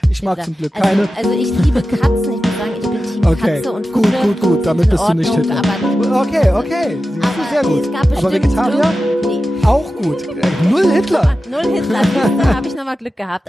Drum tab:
HH |x-xxxxxxxxxxx-xx|x-xxxxxxxxxxx-xx|x-xxxxxxxxxxx-xx|x-xxxxxxxxxxxxxx|
SD |----o-------o---|----o-------o---|----o-------o---|----o-------o---|
BD |o-------o-o-----|o-------o-------|o-------o-o-----|o-------o-----o-|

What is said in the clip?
Ich Hitler. mag zum Glück also, keine. Also ich liebe Katzen. Ich muss sagen, ich bin Team okay. Katze und Hunde. Gut, gut, gut. Damit bist Ordnung, du nicht Hitler. Aber ich bin okay, okay. Siehst aber du, sehr gut. Es gab aber Vegetarier? Nee. Auch gut. Null Hitler. Null Hitler, siehst du, habe ich nochmal Glück gehabt.